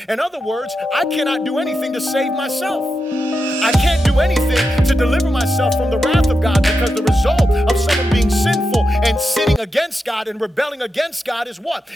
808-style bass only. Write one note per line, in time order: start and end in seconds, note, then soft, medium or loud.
3.74 3.96 C2 loud
3.95 4.05 D#2 loud
4.05 4.59 C2 loud
4.57 4.69 C3 loud
4.68 4.78 C2 loud
4.78 5.42 C2 loud
5.41 5.73 G2 loud
5.72 6.02 C2 loud
6.14 6.54 D#2 loud
6.55 6.85 C2 loud
7.07 7.30 C2 loud
7.28 7.38 B1 loud
7.39 7.82 C2 loud
7.80 8.10 D#2 loud
8.12 8.44 C2 loud
8.43 8.53 C3 loud
8.74 9.14 C2 loud
9.47 9.56 C3 loud